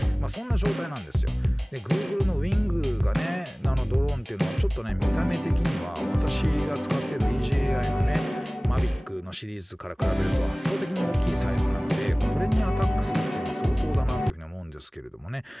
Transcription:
0.02 fingered electric bass G1, kick, closed hi-hat
0.34 closed hi-hat
0.50 kick
0.65 snare, closed hi-hat
0.96 closed hi-hat
1.15 kick
1.27 fingered electric bass B1, closed hi-hat
1.45 kick
1.59 closed hi-hat
1.76 closed hi-hat
1.90 snare, closed hi-hat
2.20 fingered electric bass G1, kick, closed hi-hat
2.52 fingered electric bass G1, kick, closed hi-hat
2.84 closed hi-hat
3.00 kick
3.15 snare, closed hi-hat
3.46 closed hi-hat
3.64 fingered electric bass F#1, kick
3.77 closed hi-hat
3.94 kick
4.09 closed hi-hat
4.26 closed hi-hat
4.40 snare, closed hi-hat
4.58 kick
4.70 closed hi-hat
4.89 fingered electric bass F#1
5.00 fingered electric bass G1, string section G2 C3 E3 G3 B3 D4, kick, closed hi-hat
5.33 closed hi-hat
5.50 kick
5.65 snare, closed hi-hat
5.96 string section G2 E3 G3 B3 C4 D4, closed hi-hat
6.15 kick
6.27 fingered electric bass B1, closed hi-hat
6.44 kick
6.59 closed hi-hat
6.76 closed hi-hat
6.90 snare, closed hi-hat
7.19 fingered electric bass G1, string section D3 G3 A3 B3 F#4, kick, closed hi-hat
7.52 fingered electric bass G1, string section D3 G3 A3 B3 F#4, kick, closed hi-hat
7.83 closed hi-hat
8.00 kick
8.15 snare, closed hi-hat
8.46 closed hi-hat
8.65 fingered electric bass F#1, kick
8.77 kick, snare
10.01 fingered electric bass G1, string section G2 C3 E3 G3 C4 D4, upright piano E4 E5, kick, closed hi-hat, crash
10.32 upright piano C4 C5, kick, closed hi-hat
10.65 snare, closed hi-hat
10.82 closed hi-hat
10.96 string section G2 B2 E3 G3 B3 D4, upright piano B3 B4, closed hi-hat
11.14 kick, closed hi-hat
11.27 fingered electric bass B1, closed hi-hat
11.58 kick, closed hi-hat
11.90 snare, closed hi-hat
12.08 kick
12.19 fingered electric bass G1, string section D3 G3 A3 B3 F#4, closed hi-hat
12.52 fingered electric bass G1, string section D3 G3 A3 B3 F#4, kick, closed hi-hat
12.82 kick, closed hi-hat
13.15 snare, closed hi-hat
13.32 closed hi-hat
13.46 closed hi-hat
13.64 fingered electric bass F#1, kick, closed hi-hat
13.77 closed hi-hat
13.94 kick
14.06 string section D3 G3 A3 B3 F#4, closed hi-hat
14.27 kick, snare

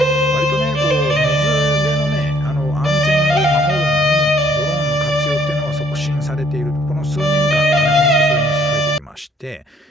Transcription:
Already playing: double bass D2, violin C5
0.77 violin D5
0.91 violin C5
1.10 violin D5
1.16 violin D#5
1.24 violin D5
2.85 violin D5
3.03 violin D#5
3.30 violin F5
3.37 violin G5
3.44 violin F5
3.62 violin F5
3.70 violin D#5
4.37 violin D5
4.56 double bass D2
7.19 violin D5
7.50 violin D#5
7.72 violin F5
7.77 violin D#5
7.86 violin F5
8.05 violin D#5
8.29 violin D#5
8.37 violin D5

